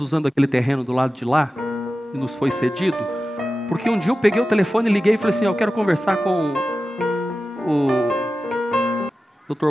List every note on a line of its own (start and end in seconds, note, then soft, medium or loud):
1.56 1.86 A#2 medium
1.56 2.35 A#4 medium
1.86 2.18 A#3 soft
2.17 2.49 D4 soft
2.47 2.79 F4 soft
2.47 2.94 C5 medium
2.77 3.09 D4 soft
2.92 3.38 D5 medium
3.08 3.39 A#3 soft
3.38 3.68 A#2 medium
3.38 3.85 D#5 medium
3.69 4.01 A3 soft
3.85 4.24 F5 medium
4.00 4.32 C4 soft
4.30 4.62 F4 soft
4.30 5.21 D#5 medium
4.61 4.92 A4 soft
4.91 5.21 C4 soft
5.21 5.49 A#2 medium
5.21 6.08 D5 medium
5.51 5.82 A#3 soft
5.79 6.11 D4 soft
6.07 6.40 F4 medium
6.07 6.48 D5 medium
6.39 6.71 D4 soft
6.55 7.00 C5 medium
6.68 7.00 A#3 soft
6.98 7.30 F3 medium
6.98 7.88 A#4 medium
7.30 7.60 A#3 medium
7.58 7.88 D4 soft
7.87 8.17 F4 medium
7.87 8.09 D5 medium
8.10 8.52 C5 medium
8.15 8.45 D4 soft
8.44 8.73 A#3 medium
8.51 8.73 A#4 medium
8.71 9.00 A#2 medium
8.71 9.09 C5 loud
9.00 9.09 G3 soft